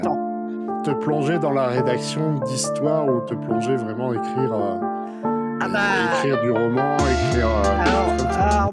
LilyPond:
<<
  \new Staff \with { instrumentName = "Violin section" } { \time 4/4 \key d \minor \tempo 4 = 138 r1 | r1 | r1 | r1 |
e''4. d''8 f''4 r4 | }
  \new Staff \with { instrumentName = "Grand piano" } { \time 4/4 \key d \minor f'4. g'8 a'8 f'8 g'8 r8 | a'4. c''8 d''8 e''8 c''8 r8 | f'4. g'8 a'8 f'8 g'8 r8 | a'4. bes'8 c''8 d''8 bes'8 g'8 |
f'4. g'8 a'8 f'8 g'8 r8 | }
  \new Staff \with { instrumentName = "Harp" } { \time 4/4 \key d \minor <a d' f'>1 | <d a d' e'>2.~ <d a d' e'>8 <d a d' e'>8 | <a d' f'>2. <a d' f'>4 | <d bes d' f'>1 |
<a d' f'>1 | }
  \new Staff \with { instrumentName = "Analog synth pad" } { \clef bass \time 4/4 \key d \minor r1 | r1 | r1 | r1 |
<d f a f'>1 | }
  \new Staff \with { instrumentName = "808-style bass" } { \clef bass \time 4/4 \key d \minor r1 | r1 | r1 | r1 |
d,8 d16 d,2~ d,8 d,8 a,16 | }
  \new DrumStaff \with { instrumentName = "Drums" } \drummode { \time 4/4 r4 r4 r4 r4 | r4 r4 r4 r4 | r4 r4 r4 r4 | r4 r4 r4 r4 |
<cymc hh>8. hh16 r8 hh8 <hc hh sn>8. hh16 r8 hh8 | }
>>